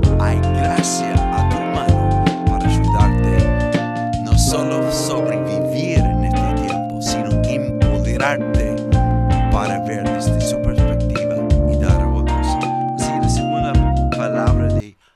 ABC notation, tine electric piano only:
X:1
M:4/4
L:1/16
Q:"Swing 16ths" 1/4=81
K:Bb
V:1 name="Tine electric piano"
[F,CE_A=A]6 z4 [F,CEA]4- [F,CEA] z | [B,,B,Da]6 z2 [C,CEB]2 [C,CDEA]4- [C,CDEA] z | [B,,A,D=Bc]4- [_B,,A,D=Bc] z [_B,,A,Dc]4- [B,,A,Dc] z2 [B,,A,Dc]2 z | [B,,A,CDc]4- [B,,A,CDc] z [B,,A,Dc]4- [B,,A,Dc] z2 [B,,A,DF]2 z |
[C,B,EFcd]4- [C,B,EFcd] z [C,B,EFe]4- [C,B,EFe] z2 [C,B,EFe]2 z |]